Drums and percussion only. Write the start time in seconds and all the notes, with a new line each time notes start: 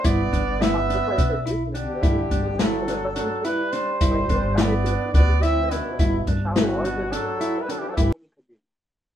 0.04 kick, closed hi-hat
0.33 kick, closed hi-hat
0.62 snare, closed hi-hat
0.90 snare, closed hi-hat
1.18 kick, closed hi-hat
1.47 closed hi-hat
1.75 closed hi-hat
2.03 kick, closed hi-hat
2.31 kick, closed hi-hat
2.59 snare, closed hi-hat
2.88 snare, closed hi-hat
3.16 closed hi-hat
3.45 snare, closed hi-hat
3.73 snare, closed hi-hat
4.01 kick, closed hi-hat
4.29 kick, closed hi-hat
4.58 snare, closed hi-hat
4.86 closed hi-hat
5.14 kick, closed hi-hat
5.43 snare, closed hi-hat
5.71 snare, closed hi-hat
5.99 kick, closed hi-hat
6.27 kick, closed hi-hat
6.56 snare, closed hi-hat
6.85 closed hi-hat
7.13 closed hi-hat
7.41 closed hi-hat
7.69 closed hi-hat
7.97 kick, closed hi-hat